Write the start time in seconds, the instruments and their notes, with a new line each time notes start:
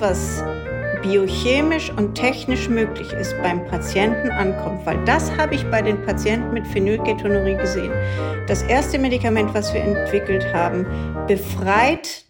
0.05 double bass D#2, clarinet G4
0.26 clarinet A4
0.36 accordion G3 A#3 D#4
0.46 clarinet A#4
0.65 double bass A#1, clarinet C5
0.82 clarinet D5
0.96 accordion G3 A#3 C4, clarinet A#4
1.25 double bass D#2, clarinet F#4
1.56 accordion G3 A#3 D#4
1.87 double bass A1
2.17 accordion G3 A#3 D#4
2.47 double bass D2, clarinet G4
2.70 clarinet A4
2.77 accordion F#3 A3 D4
2.89 clarinet A#4
3.07 double bass A1, clarinet D5
3.24 clarinet C5
3.38 accordion F#3 A3 D4
3.66 double bass D2
3.72 clarinet A#4
3.86 clarinet D5
3.91 clarinet C5
3.98 accordion F#3 A3 D4
4.10 clarinet D5
4.27 double bass D2, clarinet F#5
4.44 clarinet D#5
4.57 accordion F#3 A3 D4
4.88 double bass D#2, clarinet F#4
5.09 clarinet G4
5.19 accordion G3 A#3 D#4
5.29 clarinet A4
5.48 double bass A#1, clarinet C5
5.64 clarinet A#4
5.78 accordion G3 A#3 D#4, clarinet G4
6.07 double bass D2, clarinet D4
6.39 accordion F#3 A3 D4
6.66 double bass A1
6.98 accordion F#3 A3 D4
7.27 double bass C2, clarinet D5
7.58 accordion G3 C4 D#4, clarinet C5
7.75 clarinet A#4
7.87 double bass G2, clarinet C5
8.17 accordion G3 C4 D#4, clarinet A#4
8.33 clarinet A4
8.47 double bass C2, clarinet A4
8.77 accordion G3 C4 F#4
9.06 double bass G2
9.36 accordion G3 C4 D#4
9.64 double bass D#2, clarinet D#5
9.94 accordion G3 A#3 D#4, clarinet D5
10.09 clarinet C5
10.24 double bass A#1, clarinet D5
10.55 accordion G3 A#3 D#4, clarinet C5
10.69 clarinet A#4
10.83 double bass D#2, clarinet A#4
11.14 accordion G3 A#3 D#4
11.42 double bass F#2
11.71 double bass D#2, accordion G3 A#3 D#4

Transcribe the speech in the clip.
was biochemisch und technisch möglich ist, beim Patienten ankommt. Weil das habe ich bei den Patienten mit Phenylketonurie gesehen. Das erste Medikament, was wir entwickelt haben, befreit